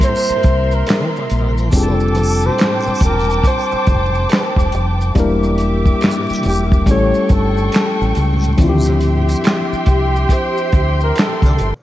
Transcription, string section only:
0, 0, Header, 1, 2, 480
1, 0, Start_track
1, 0, Key_signature, -1, "minor"
1, 0, Tempo, 857143
1, 969, Time_signature, 4, 2, 24, 8
1, 6576, End_track
2, 0, Start_track
2, 0, Title_t, "String section"
2, 0, Program_c, 0, 48
2, 0, Note_on_c, 0, 70, 76
2, 0, Note_on_c, 0, 76, 62
2, 0, Note_on_c, 0, 84, 78
2, 952, Note_off_c, 0, 70, 0
2, 952, Note_off_c, 0, 76, 0
2, 953, Note_off_c, 0, 84, 0
2, 973, Note_on_c, 0, 79, 69
2, 973, Note_on_c, 0, 81, 76
2, 973, Note_on_c, 0, 86, 87
2, 2872, Note_off_c, 0, 79, 0
2, 2872, Note_off_c, 0, 81, 0
2, 2872, Note_off_c, 0, 86, 0
2, 2887, Note_on_c, 0, 67, 70
2, 2887, Note_on_c, 0, 76, 68
2, 2888, Note_on_c, 0, 86, 77
2, 3839, Note_off_c, 0, 67, 0
2, 3839, Note_off_c, 0, 76, 0
2, 3839, Note_off_c, 0, 86, 0
2, 3850, Note_on_c, 0, 69, 70
2, 3850, Note_on_c, 0, 85, 82
2, 3851, Note_on_c, 0, 79, 65
2, 4800, Note_off_c, 0, 69, 0
2, 4800, Note_off_c, 0, 79, 0
2, 4800, Note_off_c, 0, 85, 0
2, 4807, Note_on_c, 0, 67, 82
2, 4808, Note_on_c, 0, 79, 74
2, 4809, Note_on_c, 0, 76, 66
2, 4809, Note_on_c, 0, 84, 84
2, 6576, Note_off_c, 0, 67, 0
2, 6576, Note_off_c, 0, 76, 0
2, 6576, Note_off_c, 0, 79, 0
2, 6576, Note_off_c, 0, 84, 0
2, 6576, End_track
0, 0, End_of_file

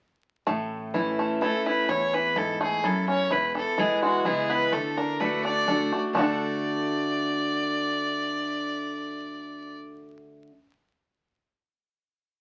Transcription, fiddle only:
0, 0, Header, 1, 2, 480
1, 0, Start_track
1, 0, Tempo, 475059
1, 476, Time_signature, 3, 2, 24, 8
1, 12532, End_track
2, 0, Start_track
2, 0, Title_t, "Fiddle"
2, 0, Program_c, 0, 110
2, 1438, Note_on_c, 0, 69, 90
2, 1667, Note_off_c, 0, 69, 0
2, 1689, Note_on_c, 0, 71, 95
2, 1915, Note_on_c, 0, 73, 93
2, 1930, Note_off_c, 0, 71, 0
2, 2166, Note_on_c, 0, 71, 93
2, 2181, Note_off_c, 0, 73, 0
2, 2401, Note_on_c, 0, 69, 83
2, 2416, Note_off_c, 0, 71, 0
2, 2643, Note_off_c, 0, 69, 0
2, 2651, Note_on_c, 0, 68, 81
2, 2877, Note_on_c, 0, 69, 86
2, 2892, Note_off_c, 0, 68, 0
2, 3113, Note_off_c, 0, 69, 0
2, 3119, Note_on_c, 0, 73, 109
2, 3355, Note_on_c, 0, 71, 90
2, 3370, Note_off_c, 0, 73, 0
2, 3594, Note_off_c, 0, 71, 0
2, 3600, Note_on_c, 0, 69, 91
2, 3829, Note_on_c, 0, 68, 88
2, 3844, Note_off_c, 0, 69, 0
2, 4063, Note_off_c, 0, 68, 0
2, 4069, Note_on_c, 0, 66, 92
2, 4304, Note_on_c, 0, 68, 89
2, 4319, Note_off_c, 0, 66, 0
2, 4548, Note_on_c, 0, 71, 105
2, 4563, Note_off_c, 0, 68, 0
2, 4781, Note_on_c, 0, 69, 88
2, 4796, Note_off_c, 0, 71, 0
2, 5026, Note_on_c, 0, 70, 86
2, 5041, Note_off_c, 0, 69, 0
2, 5255, Note_on_c, 0, 71, 80
2, 5271, Note_off_c, 0, 70, 0
2, 5495, Note_off_c, 0, 71, 0
2, 5501, Note_on_c, 0, 74, 103
2, 6059, Note_off_c, 0, 74, 0
2, 6222, Note_on_c, 0, 74, 90
2, 9876, Note_off_c, 0, 74, 0
2, 12532, End_track
0, 0, End_of_file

